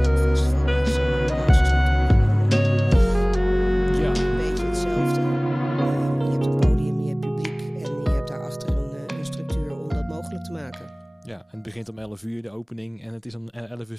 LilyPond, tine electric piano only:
<<
  \new Staff \with { instrumentName = "Tine electric piano" } { \time 4/4 \key fis \major \tempo 4 = 73 r1 | r2. cis''8 ais'16 gis'16 | fis'8. gis'8. b'16 dis''4 r16 cis''8 ais'16 gis'16 | eis''4 dis''4 eis''4. r8 | }
  \new Staff \with { instrumentName = "Tine electric piano" } { \time 4/4 \key fis \major <cis b fis' dis''>4 r2 <cis b fis' dis''>8 <fis gis' ais' eis''>8~ | <fis gis' ais' eis''>4 r4 <cis b dis' eis'>4 <cis b dis' eis'>4 | <b, dis gis>2. <cis eis b>4 | <fis, eis ais>8 r2. r8 | }
>>